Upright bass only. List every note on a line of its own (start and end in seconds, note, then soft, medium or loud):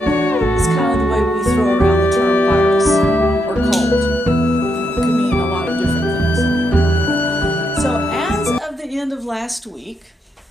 0.06 0.20 E3 medium
0.41 0.61 A1 medium
0.59 0.73 E3 medium
0.94 1.22 C#2 medium
1.46 1.60 E2 medium
1.80 2.08 E2 medium
2.50 2.64 E2 medium
2.86 2.99 E3 medium
3.03 3.31 D2 loud
3.56 4.13 D2 medium
4.26 4.55 E2 loud
4.97 5.11 E3 medium
5.32 5.60 E2 medium
5.84 6.13 E2 medium
6.20 6.48 E2 medium
6.73 7.01 E2 loud
7.43 7.56 E3 medium
7.78 8.05 E2 medium
8.29 8.57 E2 medium